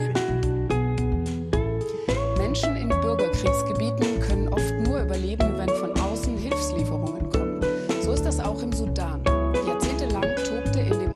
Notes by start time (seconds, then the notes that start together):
Already playing: B2 G#4
0.15 E4 F#4, snare, closed hi-hat
0.28 B1
0.43 D4, kick, closed hi-hat
0.69 B1 B3 G#4, closed hi-hat
0.98 B3, kick, closed hi-hat
1.12 E2
1.26 snare, closed hi-hat
1.53 A1 E4 A4, kick, closed hi-hat
1.81 G#4, closed hi-hat
2.08 A1 E4 C#5, snare, closed hi-hat
2.36 kick, closed hi-hat
2.50 A1
2.63 C#4 E5, closed hi-hat
2.90 E2 C#4 C#5, closed hi-hat
3.19 D4 B4, closed hi-hat
3.33 A2
3.46 C#4 C#5, kick, closed hi-hat
3.75 A2, closed hi-hat
4.01 E4 A4, snare, closed hi-hat
4.16 A1
4.29 D4, kick, closed hi-hat
4.57 A1 C#4 G#4, snare, closed hi-hat
4.85 C#4, kick, closed hi-hat
4.98 C#2
5.13 snare, closed hi-hat
5.39 D2 F#3 B3 E4 F#4 A4 E5, kick, closed hi-hat
5.68 A4 D5, closed hi-hat
5.95 D2 E4, snare, closed hi-hat
6.23 kick, closed hi-hat
6.37 D2
6.51 D4 C#5, closed hi-hat
6.78 A1 D4, closed hi-hat
7.06 E4, closed hi-hat
7.20 D3
7.33 F#3 B3 D4 E4 A4 B4, kick, closed hi-hat
7.61 D3 B4, snare, closed hi-hat
7.89 E4 A4, snare, closed hi-hat
8.03 D2
8.17 D4, kick, closed hi-hat
8.44 D2 C#4, closed hi-hat
8.72 C#4, kick, closed hi-hat
8.86 C2
9.00 closed hi-hat
9.26 C#2 F#3 B3 E4 G#4 C#5, kick, closed hi-hat
9.54 G#4 B4, snare, closed hi-hat
9.67 G#4
9.82 C#2 E4, snare, closed hi-hat
10.10 kick, closed hi-hat
10.23 C#2 C#5
10.37 C#4 B4, snare, closed hi-hat
10.65 G#1 C#4, closed hi-hat
10.91 E4 G#4, closed hi-hat
11.06 C#3